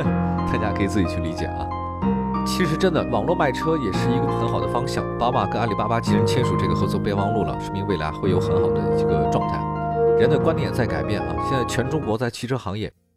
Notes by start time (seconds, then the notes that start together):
Already playing: D#4 C5 D#5 C6
0.04 F1 F2 G#5
0.38 D#4 C6
0.71 C5
1.05 D#5
1.38 G#5
1.71 C6
2.02 C2 A#5
2.34 D#4 D6
2.64 D5
2.98 D#5
3.29 A#5
3.61 D6
3.94 A#1 G#5
4.27 D4 C6
4.61 C5
4.98 D5
5.32 G#5
5.68 C6
6.07 G#1 A#5
6.43 C6
6.81 C5
7.17 F5
7.53 A#5
7.89 C6
8.24 G#1
8.42 D#2
8.58 F4
8.75 A#4
8.91 C5
9.09 F5
9.25 A#5
9.41 C6
9.59 A#5
9.75 F5
9.91 A#4
10.07 F4
10.23 A#1
10.40 F2
10.56 D#4
10.71 G#4
10.89 C#5
11.04 D#5
11.20 G#5
11.38 C#6
11.53 G#5
11.69 D#5
11.85 G#4
12.02 D#4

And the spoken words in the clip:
大家可以自己去理解啊。其实真的，网络卖车也是一个很好的方向。宝马跟阿里巴巴既然签署这个合作备忘录了，说明未来会有很好的一个状态。人的观念也在改变啊！现在全中国在汽车行业，